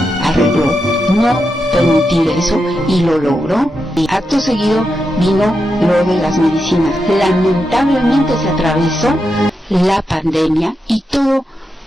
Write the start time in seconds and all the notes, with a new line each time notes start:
Already playing: F#5 F#6
0.36 G1 G2 B3 F4 D5 D6
0.82 G1 G2 B3 F4
1.29 C2 C3 C4 D#4 D5 D6
1.77 C2 C3 C4 D#4
2.26 C2 F3 C4 D#4 C5 C6
2.75 C2 D#3 C4 D#4
3.24 C2 D3 C4 D#4
3.72 C2 D#3 C4
3.76 D#4
4.18 C2 D#3 D#4 C5 D#5
4.43 D#5
4.65 G5
4.86 D#5
5.06 C5
5.28 D#5
5.49 G#3 G#4 G5
5.69 D#5
5.90 G3 G4 C5
6.12 D#5
6.32 G5
6.52 D#5
6.70 D#2 F3 F4 C5
6.91 D#5
7.13 G5
7.33 D#5
7.50 D#3 D#4 C5
7.73 D#5
7.94 G5
8.14 D#5
8.33 C5
8.53 D#5
8.74 G5
8.98 D#5
9.18 G#1 G#3 D#4 G#4 C5 D#5